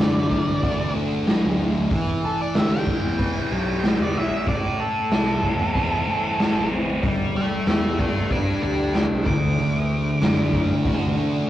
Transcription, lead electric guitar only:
0.00 0.93 D5 medium
2.25 2.40 A4 medium
2.41 2.56 D5 loud
2.57 2.72 E5 medium
2.73 3.97 G5 medium
4.02 4.17 D5 medium
4.17 4.48 E5 medium
4.48 4.79 D5 loud
4.80 6.68 A4 medium
7.36 7.67 E5 medium
7.36 7.67 A5 loud
7.68 7.98 E5 medium
7.68 7.99 A5 medium
8.00 8.29 E5 medium
8.00 8.30 A5 loud
8.32 8.61 A5 medium
8.32 8.62 D6 medium
8.62 8.92 A5 medium
8.62 8.94 D6 medium
8.95 9.25 A5 medium
8.95 9.25 D6 loud
9.26 11.14 D6 medium

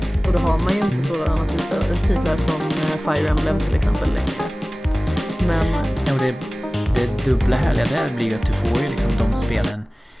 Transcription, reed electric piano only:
0.24 0.36 G3 medium
0.37 0.46 C4 loud
0.46 0.55 A#3 medium
0.82 0.88 G4 loud
1.27 1.58 D4 medium
1.59 1.70 F4 medium
1.71 1.78 G3 loud
2.03 2.15 G3 medium
2.16 2.25 C4 loud
2.25 2.34 A#3 medium
2.60 2.67 G4 medium
3.05 3.37 D4 medium
3.37 3.49 F4 medium
3.49 3.56 G3 loud
3.82 3.94 G#3 medium
3.95 4.04 D4 loud
4.04 4.13 C4 medium
4.39 4.46 G#4 loud
4.84 5.16 D#4 medium
5.16 5.28 G4 medium
5.29 5.60 G#3 medium
5.61 5.73 G#3 medium
5.73 5.83 D4 loud
5.83 5.92 C4 medium
6.19 6.25 G#4 loud
6.63 6.95 D#4 medium
6.96 7.08 G4 medium
7.09 7.40 G#3 medium
7.41 7.52 G3 medium
7.53 7.62 C4 loud
7.63 7.71 A#3 medium
7.97 8.04 G4 loud
8.42 8.74 D4 medium
8.75 8.87 F4 medium
8.87 9.19 G3 medium
9.20 9.31 G3 medium
9.32 9.42 C4 loud
9.42 9.50 A#3 medium

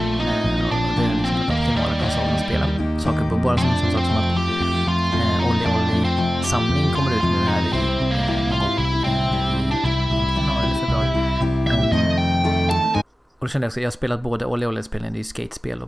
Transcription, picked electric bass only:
0.00 0.31 A#1 medium
0.44 0.66 A#1 medium
0.71 0.92 A#1 medium
0.96 1.40 A#1 medium
1.48 1.70 D#2 medium
1.75 2.39 D#2 medium
2.53 2.74 D#2 medium
2.79 3.01 D#2 medium
3.06 3.29 D#2 medium
3.30 3.54 F2 medium
3.56 3.78 F2 medium
3.82 4.47 F2 medium
4.61 4.83 F2 medium
4.87 5.09 F2 medium
5.13 5.57 F2 loud
5.66 5.88 F2 medium
5.92 6.57 F2 medium
6.70 6.91 F2 medium
6.96 7.18 F2 medium
7.23 7.66 F2 loud
7.73 7.96 C2 medium
8.00 8.65 C2 medium
8.78 9.00 C2 medium
9.05 9.27 C2 medium
9.30 9.74 C2 loud
9.84 10.05 C2 medium
10.10 10.75 C2 medium
10.88 11.10 C2 medium
11.14 11.36 C2 medium
11.40 11.83 C2 loud
11.92 12.78 F2 loud
12.96 13.02 G#2 loud

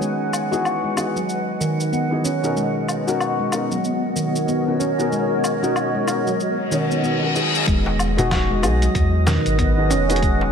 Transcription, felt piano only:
0.00 0.47 B3 medium
0.00 0.48 D#4 medium
0.00 0.48 F#4 medium
0.00 0.48 G#4 medium
0.51 0.93 E3 medium
0.51 0.94 B3 medium
0.51 0.94 D#4 medium
0.51 0.94 F#4 medium
0.51 0.94 G#4 medium
0.96 1.17 E3 medium
0.96 1.17 B3 medium
0.96 1.17 D#4 medium
0.96 1.17 F#4 medium
0.96 1.18 G#4 medium
2.11 2.26 E3 medium
2.11 2.26 B3 medium
2.11 2.26 D#4 medium
2.11 2.26 F#4 medium
2.11 2.27 G#4 medium
2.43 3.02 B2 medium
2.43 3.03 C#4 medium
2.43 3.03 D#4 medium
2.43 3.03 F#4 medium
2.43 3.03 A#4 medium
3.07 3.49 B2 medium
3.07 3.49 C#4 medium
3.07 3.49 D#4 medium
3.07 3.50 F#4 medium
3.07 3.50 A#4 medium
3.51 3.72 B2 medium
3.51 3.72 C#4 medium
3.51 3.72 D#4 medium
3.51 3.73 F#4 medium
3.51 3.73 A#4 medium
4.66 4.81 B2 medium
4.66 4.81 C#4 medium
4.66 4.82 D#4 medium
4.66 4.82 F#4 medium
4.66 4.82 A#4 medium
4.98 5.58 B2 medium
4.98 5.58 C#4 medium
4.98 5.58 D#4 medium
4.98 5.58 F#4 medium
4.98 5.59 A#4 medium
5.62 6.04 B2 medium
5.62 6.04 C#4 medium
5.62 6.04 D#4 medium
5.62 6.05 F#4 medium
5.62 6.05 A#4 medium
6.06 6.27 B2 medium
6.06 6.27 C#4 medium
6.06 6.28 D#4 medium
6.06 6.28 F#4 medium
6.06 6.28 A#4 medium
6.70 7.17 B2 medium
6.70 7.18 C#4 medium
6.70 7.18 D#4 medium
6.70 7.18 F#4 medium
6.70 7.18 C#5 medium
7.21 7.32 B2 medium
7.21 7.32 C#4 medium
7.21 7.32 D#4 medium
7.21 7.32 F#4 medium
7.21 7.33 A#4 medium
7.35 7.99 B3 medium
7.35 7.99 D#4 medium
7.35 7.99 F#4 medium
7.35 8.00 G#4 medium
8.17 8.59 B3 loud
8.17 8.60 D#4 medium
8.17 8.60 F#4 medium
8.17 8.60 G#4 loud
8.62 8.83 B3 medium
8.62 8.83 D#4 medium
8.62 8.83 F#4 medium
8.62 8.84 G#4 medium
9.77 9.92 B3 medium
9.77 9.92 D#4 medium
9.77 9.92 F#4 medium
9.77 9.93 G#4 medium
10.09 10.52 B3 medium
10.09 10.52 D#4 medium
10.09 10.52 F#4 medium
10.09 10.52 G#4 loud

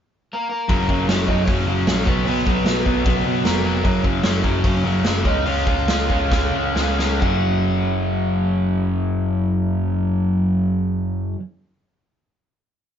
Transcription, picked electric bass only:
0.69 1.07 F#1 medium
1.08 1.46 F#1 medium
1.48 1.67 F#1 medium
1.68 1.87 F#1 medium
1.87 2.07 A#1 medium
2.07 2.25 B1 medium
2.26 2.65 B1 medium
2.66 2.85 B1 medium
2.86 3.05 B1 medium
3.06 3.24 B1 medium
3.25 3.44 B1 medium
3.44 3.83 F1 medium
3.85 4.23 F#1 medium
4.24 4.63 F#1 medium
4.64 4.84 F#1 medium
4.84 5.03 F#1 medium
5.04 5.24 F#1 medium
5.25 5.44 C#2 medium
5.45 5.86 C#2 medium
5.87 6.08 C#2 medium
6.10 6.30 C#2 medium
6.32 6.52 C#2 medium
6.53 6.74 C#2 medium
6.76 7.19 C#2 medium
7.23 11.34 F#1 medium

